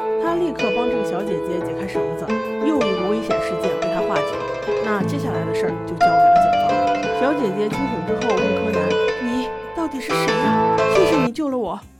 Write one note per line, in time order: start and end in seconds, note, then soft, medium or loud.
0.00 0.24 A3 medium
0.00 0.47 E4 soft
0.00 0.47 A4 soft
0.00 0.61 A4 medium
0.00 0.47 B4 soft
0.27 0.91 E3 medium
0.59 0.87 E4 soft
0.59 0.87 A4 soft
0.59 1.91 B4 medium
0.59 0.87 B4 soft
0.93 1.59 E3 medium
1.27 1.81 E4 soft
1.27 1.81 G#4 soft
1.27 1.81 B4 soft
1.61 2.27 B2 medium
1.94 2.22 E4 soft
1.94 2.22 G#4 soft
1.94 2.22 B4 soft
2.28 2.94 A3 medium
2.28 2.81 C5 medium
2.61 3.16 E4 soft
2.61 3.16 A4 soft
2.61 3.16 C5 soft
2.81 3.30 D5 medium
2.96 3.61 E3 medium
3.29 3.57 E4 soft
3.29 3.57 A4 soft
3.29 3.57 C5 soft
3.29 3.66 E5 medium
3.62 4.29 E3 medium
3.62 3.80 B4 medium
3.82 4.14 E5 medium
3.98 4.53 E4 soft
3.98 4.53 G#4 soft
3.98 4.53 B4 medium
4.16 4.32 D5 medium
4.32 4.98 B2 medium
4.32 4.39 C5 medium
4.40 4.47 C5 soft
4.48 4.53 C5 soft
4.54 4.61 C5 soft
4.62 4.70 C5 medium
4.66 4.94 E4 soft
4.66 4.94 G#4 soft
4.66 4.94 B4 soft
4.71 4.75 C5 soft
4.77 4.83 C5 soft
4.84 4.92 C5 medium
5.00 5.48 A1 loud
5.00 5.66 A3 medium
5.34 5.89 E4 soft
5.34 5.88 A4 soft
5.34 5.89 C5 soft
5.68 6.16 A1 medium
5.68 6.34 E3 medium
6.01 6.29 C4 soft
6.01 6.29 A4 soft
6.01 6.30 C5 soft
6.01 6.35 F5 medium
6.36 6.84 G1 medium
6.36 7.03 G3 medium
6.36 6.52 E5 medium
6.53 6.69 D5 medium
6.69 7.25 D4 soft
6.69 7.25 G4 soft
6.69 7.25 B4 medium
6.69 6.87 C5 medium
6.87 6.94 B4 medium
6.95 7.02 C5 medium
7.03 7.52 D2 medium
7.03 7.71 D3 medium
7.03 7.36 B4 medium
7.38 7.66 D4 soft
7.38 7.66 G4 soft
7.38 7.66 B4 soft
7.71 8.19 B1 loud
7.71 8.38 B3 medium
7.71 8.20 A4 medium
8.07 8.61 A4 soft
8.07 8.61 B4 soft
8.07 8.62 D#5 medium
8.21 8.29 B4 medium
8.30 8.37 C5 medium
8.37 8.87 F#2 medium
8.37 8.71 B4 loud
8.41 9.07 F#3 medium
8.73 9.02 A4 soft
8.73 9.02 B4 soft
8.73 8.90 C5 medium
8.73 9.02 D#5 medium
8.90 9.08 B4 medium
9.08 10.06 A4 medium
10.09 10.26 E3 medium
10.09 10.25 G4 medium
10.28 10.75 E3 medium
10.28 10.75 A4 loud
10.43 11.12 A1 medium
10.43 11.10 A3 medium
10.78 10.94 A3 medium
10.78 11.27 A4 soft
10.78 10.94 C5 medium
10.78 11.27 C5 soft
10.78 11.27 E5 medium
10.95 11.11 B3 medium
10.95 11.11 D5 loud
11.12 11.27 E2 medium
11.12 11.27 E3 medium
11.12 11.27 A3 medium
11.12 11.27 C5 medium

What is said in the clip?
他立刻帮这个小姐姐解开绳子，又一个危险事件被他化解。那接下来的事儿就交给了警方。小姐姐清醒之后问柯南：“你到底是谁呀？谢谢你救了我。”